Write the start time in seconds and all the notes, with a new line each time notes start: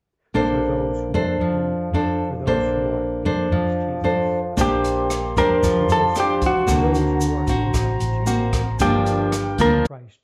0.34 A#1 A#3 D4 A4 C5
1.14 F2 D4 A4 C5
1.40 F2 F3
1.93 F2 D4 A4 C5
2.46 A#1 A#3 D4 A4 C5
3.25 F2 D4 A4 C5
3.52 F2 F3
4.04 F2 D4 A4 C5
4.57 A#1 A#3 D4 G4 C5 D5 C6, kick, closed hi-hat, shaker
4.61 G4
4.84 closed hi-hat, shaker
5.10 cross-stick, closed hi-hat, shaker
5.37 F2 D4 G4 A#4 C5, kick, closed hi-hat, shaker
5.63 F2 F3, kick, closed hi-hat, shaker
5.89 F2 A4, closed hi-hat, shaker
6.15 D4 G4 C5, cross-stick, closed hi-hat, shaker
6.20 G4
6.42 kick, closed hi-hat, shaker
6.46 F#4
6.67 D2 D3 A#3 C4 F#4 C5 A#5, kick, cross-stick, closed hi-hat, shaker
6.95 closed hi-hat, shaker
7.21 closed hi-hat, shaker
7.47 A1 C4 F#4, kick, closed hi-hat, shaker
7.74 A1, kick, cross-stick, closed hi-hat, shaker
8.00 A1, closed hi-hat, shaker
8.26 A#3 C4 F#4, closed hi-hat, shaker
8.53 kick, cross-stick, closed hi-hat, shaker
8.79 G1 G2 F3 A#3 D4 F4 G4 A#4 G5, kick, closed hi-hat, shaker
9.06 closed hi-hat, shaker
9.32 cross-stick, closed hi-hat, shaker
9.58 D2 F3 A#3 D4 A#4, kick, closed hi-hat, shaker